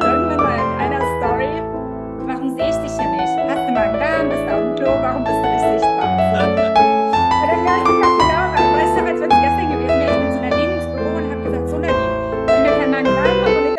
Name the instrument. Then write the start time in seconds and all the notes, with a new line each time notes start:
grand piano
0.01 E2 G#3 B3 E4 E5 E6
0.39 F2 C3 A3 D5 D6
0.43 A4
0.58 C5 C6
0.80 E2 E3 B3 E4 G#4 G#5
1.01 B4 B5
1.23 A1 A4 A5
1.73 E3 C4 E4
2.18 E3 C4 E4
2.59 A1 E5
2.99 E3 C#4 E4 A5
3.19 F#5
3.38 E3 C#4 E4 E5
3.56 F#5
3.75 A1 E5
3.94 D5
4.13 E3 D4 G#4 C#5
4.31 D5
4.50 E3 D4 G#4 E5
4.85 A1 E5
5.26 E3 C#4 A4 A5
5.44 F#5
5.63 E3 C#4 A4 E5
5.82 G#5
6.01 F#2 F#5
6.18 E5
6.40 A3 C#4 A4 D5
6.57 E5
6.76 A3 C#4 A4 G#5
7.13 F2 A5
7.31 B5
7.51 C4 F4 A4
7.67 C6
7.86 C4 F4 A4 D6
8.03 C6
8.20 D2 B5
8.57 B3 F4 A4 A5
8.96 B3 F4 A4
9.31 E2 G#5
9.70 B3 E4 G#4
9.89 E5
10.08 F2 A3 C4 A4 D5
10.51 E2 D5
10.98 A3 C4 A4 C5
11.45 E2 G#3 B3 B4
11.88 A1 C5
12.32 C4 A4
12.48 E5
12.68 E3 C4 A4 D5
13.05 C2 C5
13.25 B4
13.46 C4 A4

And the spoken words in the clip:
irgendwann mal in einer Story, warum sehe ich dich hier nicht? Hast du Magen-Darm? Bist du auf dem Klo? Warum bist du nicht sichtbar? So. und dann weiß ich doch genau, weißt du, als wenn es gestern gewesen wäre, ich bin zu Nadine ins Büro und habe gesagt, so Nadine, wenn wir keinen Magen-Darm haben und nicht